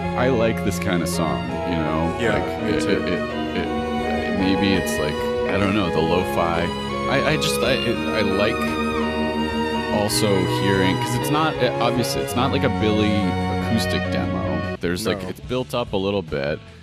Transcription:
Already playing: cello F2, violin G#5
0.01 viola F4, violin C#5
0.38 viola G#4, violin C#5 F5
0.75 viola F4, violin C#5
1.12 viola G#4, violin F5 A#5
1.49 cello E2, viola E4, violin A#4 G#5
1.86 viola F#4, violin C#5
2.22 viola E4, violin A#4 F#5
2.58 cello D#2, viola D#4, violin B4 D#5
2.94 viola F#4, violin D#5
3.29 viola D#4, violin B4 F5
3.65 viola F#4, violin B4 F#5
4.04 viola G#4, violin D#5
4.38 viola F#4, violin B4 G#5
4.74 viola G#4, violin D#5 B5
5.11 viola F#4, violin B4
5.46 viola G#4, violin D#5
5.81 cello C#2, viola G#4, violin B4 G#5
6.18 viola F4, violin C#5
6.54 viola G#4, violin B4 B5
6.89 viola F4, violin C#6
6.93 violin C#5
7.26 viola G#4, violin B4 D#6
7.62 viola F4, violin C#5 F6
7.95 cello D#2, viola D#4, violin A#4 D#6
8.30 viola F#4, violin D#5
8.66 viola D#4, violin A#4
9.02 viola F#4, violin D#5 A#5
9.37 viola D#4, violin A#4
9.74 viola F#4, violin D#5
10.08 cello B2, viola D#4, violin G#4 B5
10.45 viola F#4, violin B4
10.81 viola D#4, violin G#4
11.20 cello C#3, viola G#4, violin B4 A#5
11.58 viola F4, violin C#5 G#5
11.98 viola G#4, violin B4 F5
12.38 cello F#2, viola C#4, violin A#4 F#5
12.80 viola F#4, violin C#5
13.22 viola C#4, violin A#4
13.63 viola F#4, violin D#5
14.05 viola C#4, violin C#5
14.47 viola F#4, violin D#5

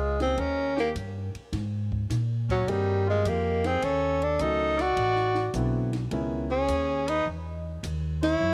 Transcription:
Already playing: upright bass C#2, tenor saxophone G#3, trumpet F4
0.20 grand piano D#3 A#3 C#4 G4, tenor saxophone C4, trumpet G#4, snare, ride
0.38 upright bass D#2, tenor saxophone C#4, trumpet A#4, kick, ride
0.76 tenor saxophone A#3, trumpet G4, snare
0.95 upright bass G2, kick, hi-hat pedal, ride
1.34 muted upright bass stroke, ride
1.53 upright bass G#2, kick, snare, ride
1.92 kick
2.10 upright bass A#2, kick, snare, hi-hat pedal, ride
2.49 tenor saxophone F#3, trumpet C#4, kick, ride
2.67 upright bass G2, grand piano D#3 A#3 C4 G4 G#4, tenor saxophone G3, trumpet D#4, kick, ride
3.07 tenor saxophone G#3, trumpet F4
3.25 upright bass F2, tenor saxophone A#3, trumpet G4, kick, hi-hat pedal, ride
3.64 tenor saxophone C4, trumpet G#4, snare, ride
3.82 upright bass D#2, tenor saxophone C#4, trumpet A4, kick, ride
4.21 tenor saxophone D4, trumpet A4, ride
4.39 upright bass C#2, grand piano D#3 F#3 A3 C#4 F#4, tenor saxophone D#4, trumpet A4, kick, hi-hat pedal, ride
4.78 tenor saxophone F#4, trumpet D5, snare, ride
4.96 upright bass A1, kick, ride
5.16 snare
5.35 snare
5.54 upright bass B1, grand piano D3 F#3 B3 C4 E4, kick, hi-hat pedal, ride
5.93 snare, ride
6.11 upright bass C#2, grand piano D#3 G#3 B3 C#4 E4, kick, ride
6.51 tenor saxophone C#4, trumpet G#4
6.68 upright bass D#2, kick, hi-hat pedal, ride
7.08 tenor saxophone D#4, trumpet B4, ride
7.26 upright bass E2, kick
7.83 upright bass D#2, kick, hi-hat pedal, ride
8.22 tenor saxophone E4, trumpet C#5, snare, ride
8.40 upright bass F#2

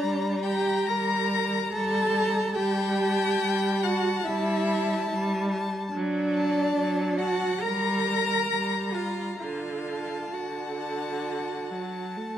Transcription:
Already playing: cello D4, violin D5 A#5
0.00 viola G3
0.43 cello G4, violin G5 A#5
0.86 viola G3, cello A#4, violin A#5
1.31 violin A#5
1.73 viola G3, cello A4, violin A5
2.14 violin A#5
2.54 viola G3, cello G4, violin G5 A5
2.98 violin A5
3.41 viola G3
3.83 cello F#4, violin F#5 A5
4.24 viola G3, cello E4, violin E5
4.67 violin A5
5.10 viola G3
5.51 violin A5
5.92 viola F#3, cello D4, violin D5
6.34 violin A5
6.76 viola F#3
7.18 cello F#4, violin F#5 A5
7.60 viola G3, cello A#4, violin A#5
8.05 violin A#5
8.50 viola G3
8.93 cello F4, violin F5 A#5
9.39 viola D3, cello F4, violin F5
9.87 violin A5
10.32 viola D3, cello F#4, violin F#5
10.77 violin A5
11.71 viola F#3, violin A5
12.17 viola A3

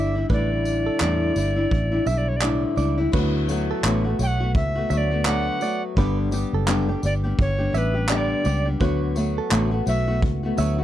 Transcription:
Already playing: fingered electric bass G1, nylon-string guitar D3 G3 D4 E4, clean electric guitar D5, recorder E5
0.15 nylon-string guitar G3 D4 E4
0.29 fingered electric bass A1, nylon-string guitar A2 D3 G3 D4 E4, clean electric guitar B4, recorder D5, kick
0.65 tambourine
0.86 clean electric guitar A4
1.00 fingered electric bass E2, nylon-string guitar A2 D3 G3 D4 E4, clap
1.35 fingered electric bass G1, nylon-string guitar D3 G3 D4 E4, tambourine
1.56 nylon-string guitar G3 D4 E4
1.71 fingered electric bass A1, kick
1.92 nylon-string guitar G3 D4 E4
2.05 fingered electric bass B1, nylon-string guitar D3 G3 D4 E4, recorder E5, clean electric guitar E5, tambourine
2.18 recorder D5
2.28 recorder C#5
2.36 recorder D5
2.41 nylon-string guitar A2 D3 G3 D4 E4, clean electric guitar D5, clap
2.76 fingered electric bass C#2, nylon-string guitar D3 G3 D4 E4, clean electric guitar D5, tambourine
2.98 nylon-string guitar G3 D4 E4
3.12 fingered electric bass D2, nylon-string guitar D3 F#3 A3 B3 F#4, clean electric guitar B4, kick, crash
3.48 nylon-string guitar F#3 A3 B3 F#4, tambourine
3.71 clean electric guitar A4
3.83 fingered electric bass A1, nylon-string guitar D3 F#3 A3 B3 F#4, clap
4.04 nylon-string guitar A3 B3 F#4
4.19 fingered electric bass B1, nylon-string guitar F#3 A3 B3 F#4, tambourine
4.23 recorder G5
4.27 recorder F#5
4.40 nylon-string guitar A3 B3 F#4
4.55 fingered electric bass C#2, recorder E5, kick
4.75 nylon-string guitar A3 B3 F#4
4.90 fingered electric bass D2, nylon-string guitar F#3 A3 B3 F#4, clean electric guitar E5, recorder E5, tambourine
4.97 recorder D5
5.11 nylon-string guitar A3 B3 F#4
5.25 nylon-string guitar D3 F#3 A3 B3 F#4, clean electric guitar D5, recorder F#5, clap
5.61 nylon-string guitar F#3 A3 B3 F#4, clean electric guitar D5, tambourine
5.96 fingered electric bass G1, nylon-string guitar G2 D3 G3 B3 D4 G4, clean electric guitar B4, kick
6.31 nylon-string guitar G3 B3 D4 G4, tambourine
6.53 fingered electric bass F#1, clean electric guitar A4
6.67 nylon-string guitar G2 D3 G3 B3 D4 G4, clap
6.89 nylon-string guitar G3 B3 D4 G4
7.02 fingered electric bass G1, nylon-string guitar G3 B3 D4 G4, recorder D5, tambourine
7.24 nylon-string guitar G3 B3 D4 G4
7.39 fingered electric bass G1, recorder C#5, kick
7.58 nylon-string guitar G3 B3 D4 G4
7.73 fingered electric bass A1, nylon-string guitar G3 B3 D4 G4, clean electric guitar E5, tambourine
7.78 recorder B4
7.94 nylon-string guitar G3 B3 D4 G4
8.09 nylon-string guitar G2 D3 G3 B3 D4 G4, clean electric guitar D5, recorder E5, clap
8.17 recorder D5
8.44 fingered electric bass C#2, nylon-string guitar G3 B3 D4 G4, clean electric guitar D5, tambourine
8.65 nylon-string guitar G3 B3 D4 G4
8.80 fingered electric bass D2, nylon-string guitar D3 F#3 A3 B3 F#4, clean electric guitar B4, kick
9.15 nylon-string guitar F#3 A3 B3 F#4, tambourine
9.38 clean electric guitar A4
9.50 fingered electric bass A1, nylon-string guitar D3 F#3 A3 B3 F#4, clap
9.71 nylon-string guitar A3 B3 F#4
9.86 fingered electric bass B1, nylon-string guitar F#3 A3 B3 F#4, recorder E5, tambourine
10.08 nylon-string guitar A3 B3 F#4
10.22 fingered electric bass C#2, kick
10.43 nylon-string guitar A3 B3 F#4
10.57 fingered electric bass D2, nylon-string guitar F#3 A3 B3 F#4, clean electric guitar E5, tambourine
10.79 nylon-string guitar B3 F#4

